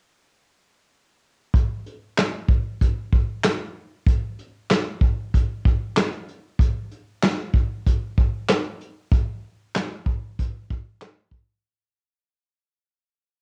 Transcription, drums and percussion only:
1.54 kick, closed hi-hat
1.86 closed hi-hat
2.18 snare, clap, closed hi-hat
2.48 kick
2.81 kick, closed hi-hat
3.13 kick
3.44 snare, clap, closed hi-hat
4.07 kick, closed hi-hat
4.39 closed hi-hat
4.71 snare, clap, closed hi-hat
5.01 kick
5.34 kick, closed hi-hat
5.65 kick
5.96 snare, clap, closed hi-hat
6.28 closed hi-hat
6.59 kick, closed hi-hat
6.91 closed hi-hat
7.23 snare, clap, closed hi-hat
7.54 kick
7.86 kick, closed hi-hat
8.18 kick
8.48 snare, clap, closed hi-hat
8.81 closed hi-hat
9.12 kick, closed hi-hat
9.76 snare, clap, closed hi-hat
10.06 kick
10.39 kick, closed hi-hat
10.70 kick
11.01 snare, clap, closed hi-hat
11.31 kick

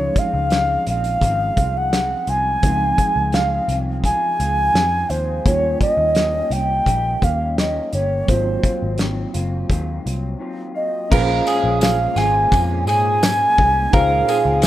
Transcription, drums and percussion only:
0.16 kick, closed hi-hat
0.50 snare, closed hi-hat
0.87 closed hi-hat
1.04 closed hi-hat
1.21 kick, closed hi-hat
1.57 kick, closed hi-hat
1.93 snare, closed hi-hat
2.27 closed hi-hat
2.63 kick, closed hi-hat
2.98 kick, closed hi-hat
3.32 snare, closed hi-hat
3.69 closed hi-hat
4.04 kick, closed hi-hat
4.40 closed hi-hat
4.75 snare, closed hi-hat
5.10 closed hi-hat
5.46 kick, closed hi-hat
5.81 kick, closed hi-hat
6.15 snare, closed hi-hat
6.51 closed hi-hat
6.86 kick, closed hi-hat
7.22 kick, closed hi-hat
7.58 snare, closed hi-hat
7.93 closed hi-hat
8.28 kick, closed hi-hat
8.63 kick, closed hi-hat
8.98 snare, closed hi-hat
9.34 closed hi-hat
9.70 kick, closed hi-hat
10.07 closed hi-hat
11.12 kick, crash
11.47 ride, tambourine
11.81 snare, ride, tambourine
12.16 snare, ride, tambourine
12.52 kick, ride, tambourine
12.87 ride, tambourine
13.23 snare, ride, tambourine
13.58 kick, ride
13.93 kick, ride, tambourine
14.28 ride, tambourine
14.62 snare, ride, tambourine

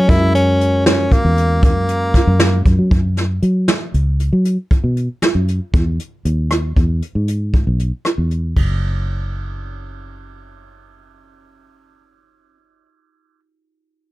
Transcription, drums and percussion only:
0.09 kick, closed hi-hat
0.35 closed hi-hat
0.61 closed hi-hat
0.86 snare, closed hi-hat
1.12 kick, closed hi-hat
1.37 closed hi-hat
1.63 kick, closed hi-hat
1.88 closed hi-hat
2.14 kick, snare, closed hi-hat
2.40 snare, closed hi-hat
2.65 kick, closed hi-hat
2.91 kick, closed hi-hat
3.17 snare, closed hi-hat
3.42 closed hi-hat
3.68 snare, closed hi-hat
3.94 closed hi-hat
4.20 closed hi-hat
4.45 closed hi-hat
4.71 kick, closed hi-hat
4.97 closed hi-hat
5.22 snare, closed hi-hat
5.48 closed hi-hat
5.73 kick, closed hi-hat
6.00 closed hi-hat
6.25 closed hi-hat
6.51 cross-stick, closed hi-hat
6.76 kick, closed hi-hat
7.02 closed hi-hat
7.28 closed hi-hat
7.54 kick, closed hi-hat
7.79 closed hi-hat
8.05 cross-stick, closed hi-hat
8.31 closed hi-hat
8.56 kick, ride

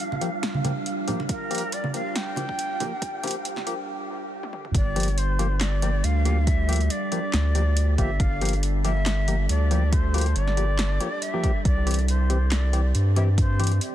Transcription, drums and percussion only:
0.12 muted conga
0.21 closed hi-hat
0.43 snare, closed hi-hat
0.54 high conga
0.65 closed hi-hat, high conga
0.86 closed hi-hat
1.08 closed hi-hat, low conga
1.20 muted conga
1.29 kick, closed hi-hat
1.51 closed hi-hat
1.55 closed hi-hat
1.58 closed hi-hat
1.72 closed hi-hat
1.84 high conga
1.94 closed hi-hat
2.16 snare, closed hi-hat
2.36 closed hi-hat, high conga
2.49 kick
2.59 closed hi-hat
2.80 closed hi-hat, muted conga, low conga
3.02 kick, closed hi-hat
3.23 closed hi-hat, muted conga
3.27 closed hi-hat
3.31 closed hi-hat
3.45 closed hi-hat
3.56 snare, muted conga
3.67 closed hi-hat
4.43 high tom
4.53 mid tom
4.65 mid tom
4.75 kick, closed hi-hat
4.96 closed hi-hat
5.00 closed hi-hat
5.03 closed hi-hat
5.08 closed hi-hat
5.18 closed hi-hat
5.39 closed hi-hat
5.61 snare, clap, closed hi-hat
5.82 closed hi-hat
6.04 closed hi-hat
6.25 closed hi-hat
6.47 kick, closed hi-hat
6.69 closed hi-hat
6.73 closed hi-hat
6.76 closed hi-hat
6.81 closed hi-hat
6.90 closed hi-hat
7.12 closed hi-hat
7.34 snare, clap, closed hi-hat
7.55 closed hi-hat
7.77 closed hi-hat
7.98 kick, closed hi-hat
8.20 kick, closed hi-hat
8.41 closed hi-hat
8.45 closed hi-hat
8.49 closed hi-hat
8.53 closed hi-hat
8.63 closed hi-hat
8.85 closed hi-hat
9.06 snare, clap, closed hi-hat
9.28 closed hi-hat
9.49 closed hi-hat
9.71 closed hi-hat
9.92 kick, closed hi-hat
10.14 closed hi-hat
10.18 closed hi-hat
10.21 closed hi-hat
10.36 closed hi-hat
10.48 snare
10.57 closed hi-hat
10.79 snare, clap, closed hi-hat
11.00 closed hi-hat
11.22 closed hi-hat
11.44 kick, closed hi-hat
11.65 kick, closed hi-hat
11.87 closed hi-hat
11.91 closed hi-hat
11.94 closed hi-hat
11.99 closed hi-hat
12.08 closed hi-hat
12.30 closed hi-hat
12.52 snare, clap, closed hi-hat
12.73 closed hi-hat
12.95 closed hi-hat
13.16 closed hi-hat
13.38 kick, closed hi-hat
13.60 closed hi-hat
13.64 closed hi-hat
13.67 closed hi-hat
13.71 closed hi-hat
13.81 closed hi-hat

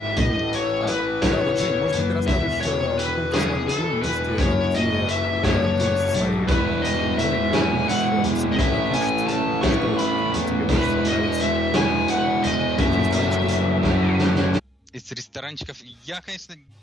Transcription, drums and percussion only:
0.16 kick, closed hi-hat
0.53 closed hi-hat
0.87 closed hi-hat
1.22 kick, snare, closed hi-hat
1.58 closed hi-hat
1.92 closed hi-hat
2.28 kick, closed hi-hat
2.62 closed hi-hat
2.99 closed hi-hat
3.33 snare, closed hi-hat
3.69 closed hi-hat
4.03 closed hi-hat
4.38 kick, closed hi-hat
4.74 closed hi-hat
5.08 closed hi-hat
5.43 kick, snare, closed hi-hat
5.79 closed hi-hat
6.14 closed hi-hat
6.48 kick, closed hi-hat
6.84 closed hi-hat
7.19 closed hi-hat
7.53 snare, closed hi-hat
7.89 closed hi-hat
8.24 closed hi-hat
8.59 kick, closed hi-hat
8.93 closed hi-hat
9.28 closed hi-hat
9.63 kick, snare, closed hi-hat
9.99 closed hi-hat
10.34 closed hi-hat
10.69 kick, closed hi-hat
11.05 closed hi-hat
11.39 closed hi-hat
11.74 snare, closed hi-hat
12.08 closed hi-hat
12.44 closed hi-hat
12.78 kick, closed hi-hat
13.12 closed hi-hat
13.48 closed hi-hat
13.83 kick, snare
14.19 snare
14.35 snare
14.53 snare

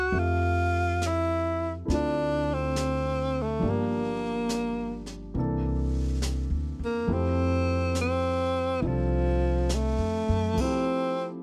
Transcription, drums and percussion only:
0.15 brush sweep
1.02 snare, hi-hat pedal
1.90 brush sweep, snare
2.76 snare, hi-hat pedal
3.63 brush sweep
4.49 snare, hi-hat pedal
5.06 snare
5.35 brush sweep
6.22 snare, hi-hat pedal
7.08 brush sweep
7.95 snare, hi-hat pedal
8.82 brush sweep
9.69 snare, hi-hat pedal
10.57 kick, crash

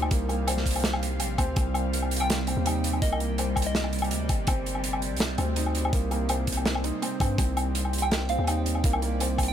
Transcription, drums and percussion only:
0.02 low woodblock
0.11 kick, closed hi-hat
0.29 closed hi-hat, low woodblock
0.47 closed hi-hat, low woodblock
0.57 snare
0.66 kick, closed hi-hat
0.71 closed hi-hat
0.76 closed hi-hat, low woodblock
0.80 snare, closed hi-hat
0.84 closed hi-hat
0.93 low woodblock
1.03 closed hi-hat
1.20 closed hi-hat, low woodblock
1.38 kick, closed hi-hat, low woodblock
1.56 kick, closed hi-hat, low woodblock
1.74 closed hi-hat, low woodblock
1.93 closed hi-hat
2.02 low woodblock
2.11 closed hi-hat
2.16 closed hi-hat
2.21 low woodblock
2.30 snare, closed hi-hat
2.47 closed hi-hat, low woodblock
2.66 closed hi-hat, low woodblock
2.84 closed hi-hat
2.93 low woodblock
3.02 kick, closed hi-hat
3.13 low woodblock
3.20 closed hi-hat
3.38 closed hi-hat, low woodblock
3.56 kick, closed hi-hat, low woodblock
3.62 closed hi-hat
3.75 snare, closed hi-hat
3.84 low woodblock
3.93 closed hi-hat
3.99 closed hi-hat, low woodblock
4.04 closed hi-hat
4.11 closed hi-hat
4.29 kick, closed hi-hat, low woodblock
4.47 kick, closed hi-hat, low woodblock
4.66 closed hi-hat
4.75 low woodblock
4.84 closed hi-hat
4.93 low woodblock
5.02 closed hi-hat
5.17 closed hi-hat, low woodblock
5.20 snare, closed hi-hat
5.38 closed hi-hat, low woodblock
5.56 closed hi-hat
5.66 low woodblock
5.75 closed hi-hat
5.85 low woodblock
5.93 kick, closed hi-hat
6.11 closed hi-hat, low woodblock
6.29 closed hi-hat, low woodblock
6.47 kick, closed hi-hat
6.52 closed hi-hat
6.57 low woodblock
6.65 snare, closed hi-hat
6.75 low woodblock
6.84 closed hi-hat
7.02 closed hi-hat, low woodblock
7.20 kick, closed hi-hat, low woodblock
7.38 kick, closed hi-hat, low woodblock
7.57 closed hi-hat, low woodblock
7.75 closed hi-hat
7.85 low woodblock
7.93 closed hi-hat
7.98 closed hi-hat
8.03 low woodblock
8.11 snare, closed hi-hat
8.29 closed hi-hat, low woodblock
8.35 low woodblock
8.39 low woodblock
8.44 closed hi-hat, low woodblock
8.48 low woodblock
8.66 closed hi-hat
8.75 low woodblock
8.84 kick, closed hi-hat
8.93 low woodblock
9.02 closed hi-hat
9.20 closed hi-hat, low woodblock
9.38 kick, closed hi-hat, low woodblock
9.43 closed hi-hat

